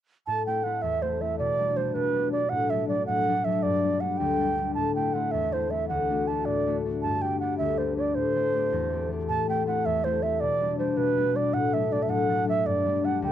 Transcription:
0.27 A2 A5
0.46 A3 C4 E4 G5
0.64 A3 C4 E4 F#5
0.82 E2 E5
1.02 A3 C4 E4 C5
1.21 A3 C4 E4 E5
1.39 B2 D5
1.59 G3 B3 D4
1.77 G3 B3 D4 C5
1.94 B2 B4
2.15 G3 B3 D4
2.32 G3 B3 D4 D5
2.49 A2 F#5
2.70 F#3 A3 D4 E5
2.88 F#3 A3 D4 D5
3.06 A2 F#5
3.28 F#3 A3 D4
3.45 F#3 A3 D4 E5
3.63 G2 D5
3.84 G3 B3 D4
4.00 G3 B3 D4 F#5
4.17 D2 G5
4.40 G3 B3 D4
4.58 G3 B3 D4
4.74 A2 A5
4.95 A3 C4 E4 G5
5.13 A3 C4 E4 F#5
5.31 E2 E5
5.53 A3 C4 E4 C5
5.71 A3 C4 E4 E5
5.89 D2 F#5
6.10 A3 D4 F#4
6.27 A3 D4 F#4 A5
6.45 A2 D5
6.67 A3 D4 F#4
6.85 A3 D4 F#4
7.02 G2 A5
7.22 B3 D4 G4 G5
7.40 B3 D4 G4 F#5
7.58 D2 E5
7.78 B3 D4 G4 C5
7.97 B3 D4 G4 D5
8.08 D5
8.15 A2 C5
8.35 A3 C4 G4
8.54 A3 C4 G4
8.72 E2
8.92 A3 C4 G4
9.09 A3 C4 G4
9.29 A2 A5
9.48 A3 C4 E4 G5
9.67 A3 C4 E4 F#5
9.86 E2 E5
10.04 A3 C4 E4 C5
10.23 A3 C4 E4 E5
10.40 B2 D5
10.60 G3 B3 D4
10.79 G3 B3 D4 C5
10.97 B2 B4
11.17 G3 B3 D4
11.35 G3 B3 D4 D5
11.53 A2 F#5
11.73 F#3 A3 D4 E5
11.91 F#3 A3 D4 D5
12.03 E5
12.09 A2 F#5
12.29 F#3 A3 D4
12.47 F#3 A3 D4 E5
12.66 G2 D5
12.85 G3 B3 D4
13.04 G3 B3 D4 F#5
13.22 D2 G5

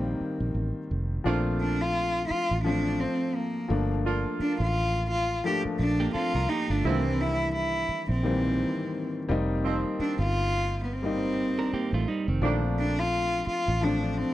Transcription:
Already playing: A#1 D#3 G3 A#3 C4
0.21 muted fingered electric bass stroke
0.40 A#1
0.55 A1
0.91 F1
1.24 A#1 F3 A3 A#3 C4 D4 F4
1.61 D4
1.81 F4
2.27 E4 F4
2.31 muted fingered electric bass stroke
2.51 A1
2.64 F3 A3 C4 D4 F4
3.00 C4
3.35 A#3
3.68 G1 F3 A3 A#3 D4
4.05 A#3 D4 F4
4.40 D4, muted fingered electric bass stroke
4.60 A1 F4
5.12 F4
5.44 F3 A3 A#3 D4 G4
5.65 muted fingered electric bass stroke
5.79 A#1 D4
6.00 A#3 G4
6.14 C4 F4 A4, muted fingered electric bass stroke
6.35 C2 D4 A#4
6.49 A#3 D#4 G4
6.70 G1 A3 D4 F4
6.84 C2 D#3 G3 A#3 C4 D4 E4
6.91 E3
7.21 E4
7.56 E4
7.89 muted fingered electric bass stroke
8.09 A#1 C4
8.23 D#3 G3 A#3 C4
8.29 E3
9.29 F1 G3 A#3 C4 D#4
9.63 D#3 F3 C4
9.99 D4, muted fingered electric bass stroke
10.19 G1 F4
10.84 B3
10.93 C4
11.02 G3 A#3 C4 D#4
11.59 D4 A#4
11.73 A#3 G4, muted fingered electric bass stroke
11.93 A1 A3 F4
12.08 G3 D#4
12.28 F1 D#3 C4
12.42 A#1 D3 F3 A3 A#3 C4 D4
12.79 D4
12.99 F4
13.47 F4, muted fingered electric bass stroke
13.68 A1
13.81 F3 A3 C4 D4
14.13 D4
14.17 C4

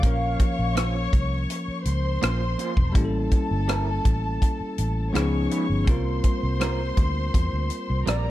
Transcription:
Already playing: F5
0.01 A#1 F3 A#3 C#5 C#6, kick, closed hi-hat
0.05 C#4 A#4
0.40 kick, closed hi-hat
0.59 A#1
0.75 A#3 C#4 F4 C5, cross-stick, closed hi-hat
1.13 C2, kick, closed hi-hat
1.50 closed hi-hat
1.68 muted fingered electric bass stroke
1.85 C#2 C5 C6, closed hi-hat
2.22 A#1 A#3 C#4 F4 C5, cross-stick, closed hi-hat
2.58 A#3 C#4 F4 C5, closed hi-hat
2.77 E1, kick
2.92 A1 G3 A#3 C#4 A4 A5, kick, closed hi-hat
2.97 E4 G4
3.05 A4
3.31 kick, closed hi-hat
3.51 G1
3.68 G3 C#4 E4 A#4, cross-stick, closed hi-hat
4.05 A1, kick, closed hi-hat
4.42 kick, closed hi-hat
4.61 muted fingered electric bass stroke
4.78 A1, closed hi-hat
5.13 C#2 F3 G#3 B3 C#4 D#4 F4 G#4 B4 C#5 C#6, cross-stick, closed hi-hat
5.50 G#3 D#4 F4 B4, closed hi-hat
5.70 G1
5.85 C2 G3 A#3 C4 C5 C6, kick, closed hi-hat
5.89 F4 A#4
6.24 kick, closed hi-hat
6.43 C2
6.60 G3 C4 F4 A#4, cross-stick, closed hi-hat
6.97 D2, kick, closed hi-hat
7.34 E2, kick, closed hi-hat
7.53 D2
7.70 closed hi-hat
7.90 C2
8.06 A#1 G3 C4 F4 A#4 D5 A#5, cross-stick, closed hi-hat

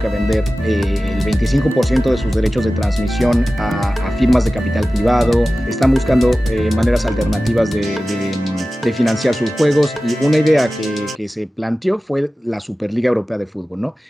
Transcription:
Already playing: A1 C3 A3 F#4 C5 E5
0.21 A1
0.33 E4, kick, closed hi-hat
0.46 closed hi-hat, low conga
0.58 E2 A3 D5, high conga
0.82 E5, kick, cross-stick, closed hi-hat, high conga
0.96 A1, closed hi-hat
1.08 A3
1.20 closed hi-hat, high conga
1.33 A1 D5, kick, closed hi-hat, low conga
1.45 closed hi-hat, high conga
1.58 C4
1.71 E4
1.83 A1 A3 E5, kick, closed hi-hat
1.96 cross-stick, closed hi-hat
2.08 low conga
2.21 A1
2.33 E4, kick, closed hi-hat
2.46 closed hi-hat, low conga
2.58 E2 A3 D5, high conga
2.82 A3 E5, kick, closed hi-hat
2.96 A1, closed hi-hat
3.07 A3 G5
3.21 closed hi-hat, high conga
3.32 A1 D5, kick, closed hi-hat
3.46 closed hi-hat, low conga
3.58 C4, high conga
3.71 E4, high conga
3.82 A1 A3 E5, kick, closed hi-hat
3.96 cross-stick, closed hi-hat
4.21 A1
4.33 E4, kick, closed hi-hat
4.46 closed hi-hat, low conga
4.57 E2 A3 D5, high conga
4.82 A3 E5, kick, cross-stick, closed hi-hat, high conga
4.96 A1, closed hi-hat
5.08 A3
5.21 closed hi-hat, high conga
5.32 A1 D5, kick, closed hi-hat, low conga
5.46 closed hi-hat, high conga
5.58 C4
5.71 E4
5.82 A1 A3 E5, kick, closed hi-hat
5.96 cross-stick, closed hi-hat
6.08 low conga
6.21 A1, closed hi-hat
6.32 E4 D5, kick, closed hi-hat
6.46 closed hi-hat, low conga
6.57 E2 A3 C5, high conga
6.71 closed hi-hat
6.83 A3, kick, closed hi-hat
6.96 A1, closed hi-hat
7.08 D4, cross-stick
7.21 C4, closed hi-hat, high conga
7.33 A2 D5, closed hi-hat
7.46 E4, closed hi-hat, low conga
7.58 E4, high conga
7.71 A3, closed hi-hat, high conga
7.83 C3 A3 C4 G4 A4 C5 E5, closed hi-hat, crash, shekere
7.97 cross-stick, closed hi-hat
8.08 shekere
8.21 shekere
8.33 closed hi-hat, shekere
8.46 closed hi-hat
8.58 D5, shekere
8.72 shekere
8.83 E5, cross-stick, closed hi-hat, shekere
8.96 closed hi-hat
9.07 shekere
9.21 closed hi-hat, shekere
9.33 D5, closed hi-hat, shekere
9.46 closed hi-hat
9.58 shekere
9.71 shekere
9.83 E5, closed hi-hat, shekere
9.96 cross-stick, closed hi-hat
10.09 shekere
10.22 shekere
10.33 closed hi-hat, shekere
10.47 closed hi-hat
10.58 D5, shekere
10.71 shekere
10.83 C5, closed hi-hat, shekere
10.97 closed hi-hat
11.08 shekere

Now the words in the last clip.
que vender eh, el 25% de sus derechos de transmisión a, a firmas de capital privado están buscando eh, maneras alternativas de, mm, de, financiar sus juegos y una idea que, que, se planteó fue la Superliga Europea de Fútbol, ¿no?